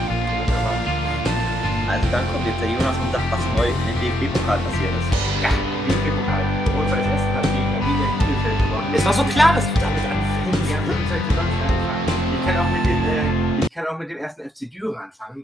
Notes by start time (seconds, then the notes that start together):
Already playing: A#2 F3
0.07 A#1 A#2 F3 A#3 D4 F4 F5, muted overdriven electric guitar stroke
0.27 F3 A#3 D4 F4
0.47 A#1 A#2 F3 A#3 D4, kick, open hi-hat
0.67 F3 A#3
0.85 D2 A#2 D3 F3 A#3 D4 F4
1.05 F3 A#3 D4 F4
1.24 A#1 A#2 D3 F3 A#3 D4 F4 A5, snare, open hi-hat
1.44 A#3 D4 F4
1.62 G1 A#2 D3 F3 A#3 D4 F4
1.82 F3 A#3 D4 F4
2.02 F1 F2 C3 F3 A3 C4 F4 G5, kick, open hi-hat
2.40 F2 C3 F3 A3 C4 F4
2.44 F3
2.61 C3 F3
2.78 F1 F2 C3 F3 A3 C4 F4, snare, open hi-hat
2.83 F3
2.99 F3 A3 C4 F4
3.17 F1 F2 C3 F3 A3 C4 G4, muted overdriven electric guitar stroke
3.37 C3 F3 A3 C4 F4, snare
3.57 F1 F2 C3 F3 A3 C4, kick, open hi-hat
3.76 C3 F3
3.95 F1 F2 C3 F3 A3 C4 F4 G4
4.14 C3 F3 A3 C4 F4
4.33 F1 F2 C3 F3 A3 C4 F4, snare, open hi-hat
4.54 F3 A3 C4 F4
4.73 F1 F2 C3 F3 A3 C4 F4 G4
4.92 C3 F3 A3 C4 F4
5.11 G1 G2 D3 G3 B3 D4 G4 B4, kick, crash
5.50 B3, kick
5.89 G1 G2 D3 G3 B3, snare, crash
6.26 G1 D3 G3 D4 G5
6.65 G1 G2 D3 G3, kick, crash
6.87 snare
7.04 G1 D4
7.42 G1 G2 D3 G3, snare, crash
7.81 G1 G3 B3 D4 G4 B5
7.85 G2 D3
8.20 G1 G2 D3 G3 B3 D4 G4 A5, kick, crash
8.60 B3, kick
8.77 G5
8.97 G1 G2 D3 G3 B3, snare, crash
9.35 G1 D3 G3 D4 F5
9.74 G1 G2 D3 G3 G5, kick, crash
9.96 snare
10.14 G1 D4
10.52 G1 G2 D3 G3, snare, crash
10.91 E1 G2 D3 G3 B3 D4 G4
11.29 F1 F2 C3 F3 A3 C4 F4 A4, kick, crash
11.69 C4, kick
12.06 F1 F2 C3 F3 C4, snare, crash
12.45 F1 C3 F3 F4 A5
12.83 F1 F2 C3 F3, kick, crash
13.22 F1 F4
13.61 F1 F2 C3 F3, snare, crash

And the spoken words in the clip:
Wer hätte das erwartet? Also dann kommt jetzt der Jonas und sagt, was neu in den DFB-Pokal passiert ist. Ja, im DFB-Pokal. Rot-Weiß Essen hat gegen Arminia Bielefeld gewonnen. Es war so klar, dass du damit anfängst. Ja, womit soll ich denn sonst anfangen? Ich kann auch mit dem, äh, ich kann auch mit dem ersten FC Düren anfangen,